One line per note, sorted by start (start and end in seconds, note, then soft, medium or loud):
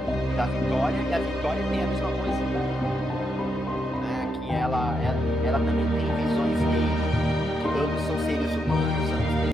0.00 0.10 G2 soft
0.00 0.34 G3 soft
0.00 0.41 C4 soft
0.00 1.70 C4 soft
0.00 0.10 G4 soft
0.00 1.43 G4 soft
0.00 0.11 C5 soft
0.00 0.62 C5 soft
0.00 0.31 D#5 soft
0.00 0.10 G5 medium
0.06 4.25 C2 soft
0.06 2.24 C2 soft
0.06 4.26 C2 soft
0.06 3.98 C3 soft
0.06 4.26 G3 soft
0.06 4.14 G3 soft
0.06 5.54 C4 soft
0.06 4.26 D#4 soft
0.06 4.26 C5 soft
0.06 3.91 D#5 medium
0.06 2.24 D#5 medium
0.35 0.88 G3 soft
0.61 1.49 G2 soft
0.61 1.16 C5 soft
0.90 2.55 G3 soft
1.15 1.67 C4 soft
1.15 1.67 G4 soft
1.15 1.68 C5 soft
1.15 2.82 C5 soft
1.44 2.00 G4 soft
1.71 2.61 C4 soft
1.71 2.27 C4 soft
2.01 3.66 G4 soft
2.26 4.45 C2 soft
2.26 3.94 C4 soft
2.26 2.54 G5 medium
2.55 3.10 G3 soft
2.55 2.82 F#5 medium
2.81 3.72 G2 soft
2.81 3.39 C5 soft
2.81 3.10 G5 soft
3.10 4.77 G3 soft
3.10 3.37 A5 medium
3.39 3.91 C4 soft
3.39 3.91 G4 soft
3.39 3.91 C5 soft
3.39 4.55 C5 soft
3.39 3.65 B5 medium
3.67 4.22 G4 soft
3.67 3.93 C6 medium
3.94 4.50 C4 soft
3.94 4.54 C4 soft
3.94 4.20 B5 medium
4.21 5.83 G4 soft
4.21 4.48 A5 soft
4.49 8.64 D#2 soft
4.49 6.57 D#2 soft
4.49 8.42 D#3 soft
4.49 8.64 G3 soft
4.49 8.65 G3 medium
4.49 8.64 D#4 soft
4.49 8.65 A#4 soft
4.49 6.05 G5 medium
4.78 5.29 G3 soft
5.03 5.88 A#2 soft
5.03 8.94 A#3 soft
5.31 6.87 G3 soft
5.56 6.05 A#3 soft
5.56 8.68 A#3 soft
5.56 6.05 D#4 soft
5.56 6.05 G4 soft
5.85 6.35 G4 soft
6.09 6.92 A#3 soft
6.09 6.62 D#4 soft
6.09 6.58 A5 medium
6.36 7.91 G4 soft
6.59 8.64 D#2 soft
6.59 8.17 D#4 soft
6.59 7.61 G5 medium
6.59 7.61 A#5 medium
6.88 7.39 G3 soft
7.12 7.96 A#2 soft
7.40 8.94 G3 soft
7.64 8.13 A#3 soft
7.64 8.13 D#4 soft
7.64 8.13 G4 soft
7.64 8.69 D#5 medium
7.64 8.64 C6 medium
7.92 8.42 G4 soft
8.15 8.98 A#3 soft
8.15 9.52 D#4 soft
8.44 9.52 G4 soft
8.67 9.52 D#2 soft
8.67 9.52 D#2 medium
8.67 9.52 D#3 soft
8.67 9.52 G3 soft
8.67 9.52 G3 medium
8.67 9.52 A#3 medium
8.67 9.52 D#4 medium
8.67 9.52 A#4 soft
8.67 9.18 G5 medium
8.67 9.52 A#5 medium
8.95 9.45 G3 soft
9.18 9.52 A#2 soft
9.18 9.52 F5 medium
9.46 9.52 G3 soft